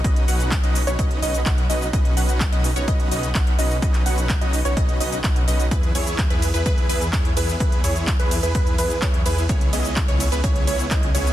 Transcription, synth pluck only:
\new Staff \with { instrumentName = "Synth pluck" } { \time 4/4 \key b \major \tempo 4 = 127 dis''8 fis''8 r16 dis''8 cis''16 dis''8 dis''8 fis''8 dis''8 | dis''8 fis''8 r16 dis''8 cis''16 dis''8 dis''8 fis''8 dis''8 | dis''8 fis''8 r16 dis''8 cis''16 dis''8 dis''8 fis''8 dis''8 | b'8 cis''8 r16 b'8 b'16 b'8 b'8 cis''8 b'8 |
b'8 cis''8 r16 b'8 b'16 b'8 b'8 cis''8 b'8 | cis''8 dis''8 r16 cis''8 b'16 cis''8 cis''8 dis''8 cis''8 | }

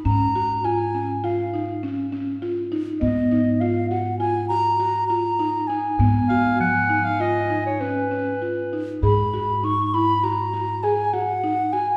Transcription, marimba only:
\new Staff \with { instrumentName = "Marimba" } { \time 5/4 \key gis \dorian \tempo 4 = 100 cis'8 fis'8 eis'8 cis'8 eis'8 dis'8 cis'8 cis'8 eis'8 dis'8 | b8 dis'8 eis'8 fis'8 eis'8 fis'8 fis'8 eis'8 dis'8 dis'8 | b8 fis'8 eis8 dis'8 eis'8 dis'8 cis'8 cis'8 eis'8 dis'8 | \key gis \minor gis'8 fis'8 dis'8 e'8 fis'8 fis'8 gis'8 fis'8 dis'8 fis'8 | }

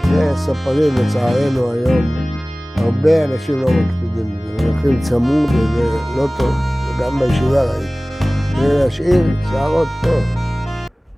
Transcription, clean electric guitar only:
\new Staff \with { instrumentName = "Clean electric guitar" } { \clef bass \time 12/8 \key f \dorian \tempo 4. = 66 <f, ees aes c'>8 r4 <ees aes c'>8 <f, ees aes c'>8 r8 <f, ees aes c'>8 <ees aes c'>8 r8 <ees aes c'>8 r4 | <f, ees aes c'>8 r4 <ees aes c'>8 <f, ees aes c'>8 r8 <f, ees aes c'>8 <ees aes c'>8 r8 <ees aes c'>8 r4 | <f, ees aes c'>8 r4 <ees aes c'>8 <f, ees aes c'>8 r8 <f, ees aes c'>8 <ees aes c'>8 r8 <ees aes c'>8 r4 | }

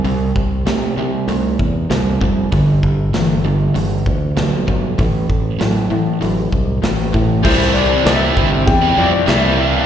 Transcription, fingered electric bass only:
\new Staff \with { instrumentName = "Fingered electric bass" } { \clef bass \time 4/4 \key c \major \tempo 4 = 97 c,8 c,8 c8 c8 c,8 e,8 c,8 f,,8 | g,,8 g,,8 g,,4 g,,8 d,8 b,,4 | a,,8 a,,8 a,8 a,8 a,,8 c,8 a,,8 a,8 | c,4 c,8 g,,8 e,8 f,8 c,4 | }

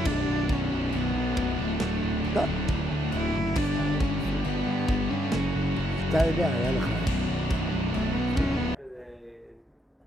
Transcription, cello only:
\new Staff \with { instrumentName = "Cello" } { \time 4/4 \key b \minor \tempo 4 = 137 d'4 cis'4 b4. a8~ | a4. r4. e'4 | d'4 cis'4 b4. cis'8~ | cis'4. r2 r8 |
fis2 a8 b8 cis'8 b8 | }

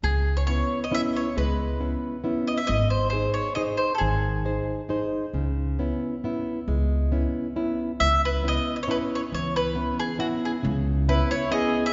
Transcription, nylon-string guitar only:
\new Staff \with { instrumentName = "Nylon-string guitar" } { \time 3/4 \key cis \minor \tempo 4 = 136 cis4 <b cis' e'>4 <b cis' e'>4 | gis4 <b cis' e'>4 <b cis' e'>4 | gis4 <dis' gis' bis'>4 <dis' gis' bis'>4 | dis4 <dis' gis' bis'>4 <dis' gis' bis'>4 |
cis4 <b cis' e'>4 <b cis' e'>4 | gis4 <b cis' e'>4 <b cis' e'>4 | cis4 <b cis' e'>4 <b cis' e'>4 | e4 <b cis' e'>4 <b cis' e'>4 |
cis4 <b cis' e'>4 <b cis' e'>4 | }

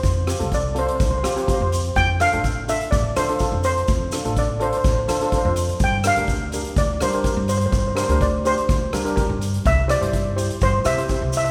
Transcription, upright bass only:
\new Staff \with { instrumentName = "Upright bass" } { \clef bass \time 4/4 \key g \dorian \tempo 4 = 125 f,8. c,4~ c,16 c,8 f8. f,8. | f,8. a,,4~ a,,16 a,,8 f8. f,8. | f,8. a,,4~ a,,16 a,,8 f8. f,8. | g,8. d,4~ d,16 d,8 g8. g,8. |
g,8. d,4~ d,16 d,8 g8. g,8. | c,8. g,4~ g,16 g,8 c8. c,8. | }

